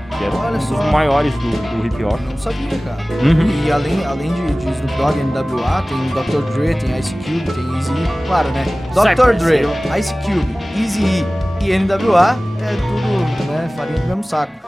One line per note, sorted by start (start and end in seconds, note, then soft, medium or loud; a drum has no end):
0.00 0.29 C2 medium
0.10 0.24 C3 medium
0.10 0.24 A#3 medium
0.10 0.25 D4 medium
0.10 0.79 E4 medium
0.10 0.25 E4 medium
0.10 0.79 A#4 medium
0.10 0.79 D5 medium
0.10 0.15 B5 medium
0.10 closed hi-hat medium
0.14 0.31 G5 medium
0.14 0.32 C6 loud
0.31 0.89 A1 loud
0.31 0.51 G5 medium
0.31 0.52 C6 medium
0.31 muted overdriven electric guitar stroke soft
0.31 snare loud
0.31 closed hi-hat medium
0.54 0.71 G5 medium
0.54 0.72 C6 medium
0.71 0.89 G3 medium
0.71 0.89 A#3 medium
0.71 0.89 D4 medium
0.71 0.89 E4 medium
0.71 0.91 A#5 medium
0.71 closed hi-hat medium
0.75 0.92 D6 medium
0.81 0.90 C3 medium
0.81 0.90 A#3 medium
0.81 0.90 D4 medium
0.81 0.90 E4 medium
0.91 1.49 A#1 medium
0.91 1.11 A#5 medium
0.91 1.12 D6 loud
0.91 muted overdriven electric guitar stroke soft
0.91 kick loud
0.91 closed hi-hat medium
1.11 1.34 C3 medium
1.11 1.34 A#3 medium
1.11 1.34 D4 medium
1.11 1.34 E4 medium
1.11 1.31 A#5 medium
1.11 1.32 D6 loud
1.31 1.90 C6 medium
1.31 closed hi-hat medium
1.40 1.57 C3 medium
1.40 1.57 A#3 medium
1.40 1.56 D4 medium
1.40 1.56 E4 loud
1.50 2.08 C2 medium
1.50 2.10 E4 medium
1.50 2.10 A#4 medium
1.50 2.11 E5 medium
1.50 snare loud
1.50 closed hi-hat medium
1.71 muted overdriven electric guitar stroke medium
1.91 2.08 A3 medium
1.91 2.08 B3 medium
1.91 2.09 D4 medium
1.91 2.09 F4 medium
1.91 kick medium
1.91 closed hi-hat medium
2.10 2.68 G1 medium
2.10 kick loud
2.10 closed hi-hat loud
2.30 muted overdriven electric guitar stroke soft
2.50 2.63 G3 medium
2.50 2.63 B3 medium
2.50 2.63 F4 loud
2.50 2.63 A4 medium
2.50 closed hi-hat medium
2.70 3.27 A1 loud
2.70 muted overdriven electric guitar stroke soft
2.70 snare loud
2.70 closed hi-hat loud
3.09 3.85 A3 medium
3.09 3.85 B3 medium
3.09 3.85 D4 medium
3.09 3.77 F4 medium
3.09 3.85 F4 medium
3.09 3.77 A4 medium
3.09 3.77 B4 loud
3.09 snare soft
3.09 closed hi-hat medium
3.19 3.28 G3 medium
3.19 3.29 B3 medium
3.19 3.29 F4 medium
3.19 3.29 A4 medium
3.29 3.87 B1 medium
3.29 muted overdriven electric guitar stroke medium
3.29 kick loud
3.29 closed hi-hat medium
3.49 3.73 G3 medium
3.49 3.73 B3 medium
3.49 3.73 F4 medium
3.49 3.72 A4 medium
3.70 closed hi-hat medium
3.79 3.95 G3 medium
3.79 3.95 B3 medium
3.79 3.95 F4 medium
3.79 3.95 A4 loud
3.88 4.47 C2 loud
3.88 4.24 A3 medium
3.88 4.25 B3 medium
3.88 4.25 D4 medium
3.88 4.25 F4 medium
3.88 snare loud
3.88 closed hi-hat medium
4.09 muted overdriven electric guitar stroke medium
4.28 4.48 F4 loud
4.28 4.48 A4 medium
4.28 4.49 D5 loud
4.28 closed hi-hat medium
4.48 5.06 D2 medium
4.48 4.84 A3 medium
4.48 4.84 C4 medium
4.48 4.84 E4 medium
4.48 4.84 F#4 medium
4.48 kick loud
4.48 closed hi-hat medium
4.68 muted overdriven electric guitar stroke medium
4.87 5.01 D3 medium
4.87 5.01 F#3 medium
4.87 5.01 C4 medium
4.87 5.55 E4 medium
4.87 5.01 E4 loud
4.87 5.56 F#4 medium
4.87 5.56 C5 medium
4.87 4.92 B5 medium
4.87 closed hi-hat medium
4.92 5.08 E5 medium
4.92 5.09 C6 loud
5.08 5.66 E2 medium
5.08 5.28 E5 medium
5.08 muted overdriven electric guitar stroke soft
5.08 snare loud
5.08 closed hi-hat medium
5.12 5.29 C6 loud
5.32 5.48 E5 medium
5.32 5.49 C6 medium
5.48 5.68 A5 medium
5.48 5.69 D6 medium
5.48 closed hi-hat medium
5.58 5.67 D3 medium
5.58 5.67 F#3 medium
5.58 5.67 C4 medium
5.58 5.67 E4 medium
5.67 6.04 F#2 medium
5.67 muted overdriven electric guitar stroke soft
5.67 kick loud
5.67 closed hi-hat medium
5.72 5.88 A5 medium
5.72 5.89 D6 medium
5.87 6.11 D3 medium
5.87 6.11 F#3 medium
5.87 6.10 C4 medium
5.87 6.10 E4 medium
5.87 6.08 A5 medium
5.91 6.09 D6 loud
6.06 muted fingered electric bass stroke soft
6.06 closed hi-hat medium
6.11 6.67 D6 loud
6.17 6.33 D3 medium
6.17 6.33 F#3 medium
6.17 6.33 C4 loud
6.17 6.33 E4 medium
6.26 6.84 A2 loud
6.26 6.86 E4 medium
6.26 6.86 F#4 medium
6.26 6.86 C5 medium
6.26 snare loud
6.26 closed hi-hat medium
6.47 muted overdriven electric guitar stroke medium
6.67 kick medium
6.67 closed hi-hat medium
6.85 7.24 G2 medium
6.85 7.22 A3 medium
6.85 7.22 B3 medium
6.85 7.22 D4 medium
6.85 7.22 F4 medium
6.85 kick loud
6.85 ride medium
7.06 muted overdriven electric guitar stroke soft
7.26 7.39 G3 medium
7.26 7.39 B3 medium
7.26 7.39 F4 medium
7.26 7.39 A4 medium
7.26 muted fingered electric bass stroke soft
7.26 ride medium
7.45 8.03 F2 loud
7.45 7.66 E6 loud
7.45 muted overdriven electric guitar stroke soft
7.45 snare loud
7.45 ride medium
7.69 7.87 D6 medium
7.85 8.61 A3 medium
7.85 8.60 B3 medium
7.85 8.61 D4 medium
7.85 8.61 E4 medium
7.85 8.53 A4 medium
7.85 8.53 B4 medium
7.85 8.06 B5 medium
7.85 ride medium
7.96 8.04 G3 medium
7.96 8.05 B3 medium
7.96 8.05 F4 medium
7.96 8.05 A4 medium
8.05 8.63 D2 medium
8.05 8.26 D6 loud
8.05 muted overdriven electric guitar stroke medium
8.05 kick loud
8.05 ride medium
8.25 8.48 G3 medium
8.25 8.48 B3 medium
8.25 8.48 F4 medium
8.25 8.48 A4 medium
8.25 8.46 B5 loud
8.45 8.66 A5 medium
8.45 ride medium
8.54 8.71 G3 medium
8.54 8.71 B3 medium
8.54 8.71 F4 medium
8.54 8.70 A4 medium
8.64 9.22 B1 medium
8.64 snare loud
8.64 ride medium
8.68 8.86 G5 medium
8.85 9.05 A5 medium
8.85 muted overdriven electric guitar stroke soft
9.03 9.23 F4 medium
9.03 9.24 A4 medium
9.03 9.24 D5 medium
9.03 9.25 G5 medium
9.03 ride medium
9.23 9.81 C2 medium
9.23 9.59 G3 medium
9.23 9.59 A#3 medium
9.23 9.60 D4 medium
9.23 9.60 E4 medium
9.23 kick loud
9.23 ride medium
9.28 9.45 E5 medium
9.43 9.65 D5 medium
9.43 muted overdriven electric guitar stroke soft
9.63 9.76 C3 medium
9.63 9.76 A#3 medium
9.63 9.76 D4 medium
9.63 10.30 E4 medium
9.63 9.77 E4 loud
9.63 10.31 A#4 medium
9.63 10.31 D5 medium
9.63 ride medium
9.67 9.84 E5 loud
9.82 10.41 D2 medium
9.82 muted overdriven electric guitar stroke soft
9.82 snare loud
9.82 ride medium
9.87 10.04 D5 medium
10.07 11.19 G5 medium
10.23 ride medium
10.32 10.40 C3 medium
10.32 10.40 A#3 medium
10.32 10.40 D4 medium
10.32 10.41 E4 medium
10.41 11.00 E2 medium
10.41 muted overdriven electric guitar stroke soft
10.41 kick loud
10.41 ride medium
10.61 10.85 C3 medium
10.61 10.85 A#3 medium
10.61 10.84 D4 medium
10.61 10.84 E4 medium
10.82 ride medium
10.91 11.08 C3 medium
10.91 11.07 A#3 medium
10.91 11.07 D4 medium
10.91 11.07 E4 medium
11.00 11.59 F2 medium
11.00 11.36 G3 medium
11.00 11.36 A#3 medium
11.00 11.37 D4 medium
11.00 11.60 E4 loud
11.00 11.37 E4 medium
11.00 11.61 A#4 medium
11.00 11.61 D5 loud
11.00 snare loud
11.00 ride medium
11.20 muted overdriven electric guitar stroke medium
11.41 kick medium
11.41 ride medium
11.60 12.18 G2 medium
11.60 kick loud
11.60 ride medium
11.80 muted overdriven electric guitar stroke medium
11.99 12.12 G3 medium
11.99 12.17 A3 medium
11.99 12.17 B3 medium
11.99 12.12 B3 medium
11.99 12.17 D4 medium
11.99 12.17 F4 medium
11.99 12.13 F4 medium
11.99 12.13 A4 loud
11.99 12.04 C#6 medium
11.99 ride medium
12.04 12.78 D6 loud
12.19 12.77 A2 loud
12.19 muted overdriven electric guitar stroke soft
12.19 snare loud
12.19 ride medium
12.58 13.25 F4 medium
12.58 13.26 A4 medium
12.58 13.26 B4 medium
12.58 ride medium
12.68 12.77 G3 medium
12.68 12.77 B3 medium
12.68 12.77 F4 medium
12.68 12.77 A4 medium
12.78 13.36 B2 medium
12.78 muted overdriven electric guitar stroke soft
12.78 kick loud
12.78 ride medium
12.83 13.00 A#5 loud
12.97 13.21 G3 medium
12.97 13.21 B3 medium
12.97 13.21 F4 medium
12.97 13.20 A4 loud
13.03 13.20 G5 loud
13.18 14.14 G5 loud
13.18 ride medium
13.27 13.43 G3 medium
13.27 13.43 B3 medium
13.27 13.43 F4 medium
13.27 13.43 A4 medium
13.38 13.95 C3 medium
13.38 snare loud
13.38 ride medium
13.57 muted overdriven electric guitar stroke soft
13.76 14.04 F4 medium
13.76 14.04 A4 medium
13.76 14.05 B4 loud
13.76 ride medium
13.97 14.14 B2 medium
13.97 kick loud
13.97 ride medium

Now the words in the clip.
que é Olha um dos só. maiores do, do hip hop. Não sabia, cara. Uhum. E, e além, além de, de Snoop Dogg e NWA, tem Dr. Dre, tem Ice Cube, tem Easy Claro, né? Dr. Dre. Ice Cube, Easy E e NWA é tudo, né, farinha do mesmo saco.